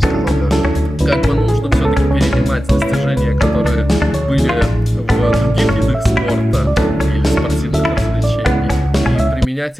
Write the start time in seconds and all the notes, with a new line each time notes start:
0.02 D2 F#3 B3 C#4 D4 E4 A4, kick, closed hi-hat
0.27 C#2 C#4, snare, closed hi-hat
0.51 F#3 C#4 D4 E4 A4, snare, closed hi-hat
0.64 D2 C#4
0.75 D2, closed hi-hat
0.99 D2 F#3 C#4 D4 E4 B4, closed hi-hat
1.12 E4 B4
1.23 A1 C#4 A#4, kick, closed hi-hat
1.38 A4
1.48 G#4, closed hi-hat
1.61 C#4, muted fretless electric bass stroke
1.71 C#2 G#3 B3 C#4 E4 B4, kick, closed hi-hat
1.85 A4
1.97 C#2 C#4 G#4, kick, closed hi-hat
2.11 C#4
2.21 G#3 B3 C#4 E4 B4, snare, closed hi-hat
2.32 B1 C#4
2.44 C#2, closed hi-hat
2.69 C#2 G#3 B3 C#4 E4 B4 C#5, kick, closed hi-hat
2.82 E4
2.92 C#3 C#4, closed hi-hat
3.17 C#2 B4, closed hi-hat
3.41 D2 F3 A3 C#4 D4 E4 A4 D5, kick, closed hi-hat
3.64 C#2 D4, closed hi-hat
3.90 F3 A3 D4 E4 G#4, snare, closed hi-hat
4.01 D2 D4
4.13 D2 C#5, closed hi-hat
4.38 D2 F3 A3 D4 E4 G#4, closed hi-hat
4.49 F4
4.61 A1 D4, kick, snare, closed hi-hat
4.86 closed hi-hat
4.98 muted fretless electric bass stroke
5.09 A1 G3 A3 B3 C#4 E4 A4, kick, closed hi-hat
5.23 D5
5.33 A1 C#4, kick, snare, closed hi-hat
5.58 G3 A3 C#4 E4 A4, snare, closed hi-hat
5.69 G1 C#4 C#5
5.81 A1, closed hi-hat
5.95 E5
6.05 A1 G3 A3 C#4 E4 F#4, kick, snare, closed hi-hat
6.17 E4
6.28 A2 C#4, closed hi-hat
6.53 C#2, snare, closed hi-hat
6.67 D5
6.76 D2 F#3 B3 C#4 D4 E4 A4, kick, closed hi-hat
7.00 C#2 C#4, closed hi-hat
7.25 F#3 C#4 D4 E4 A4, snare, closed hi-hat
7.37 D2 C#4
7.49 D2, snare, closed hi-hat
7.73 D2 F#3 C#4 D4 E4 A4 E5, closed hi-hat
7.85 E4
7.97 A1 C#4, kick, snare, closed hi-hat
8.22 D5, closed hi-hat
8.35 muted fretless electric bass stroke
8.45 C#2 G#3 B3 C#4 E4 B4 F#5, kick, closed hi-hat
8.70 C#2 C#4, kick, snare, closed hi-hat
8.94 G#3 B3 C#4 E4 C#5, snare, closed hi-hat
9.06 B1 C#4
9.15 C#2 D#5, closed hi-hat
9.20 E5
9.42 C#2 G#3 B3 C#4 E4 B4, kick, closed hi-hat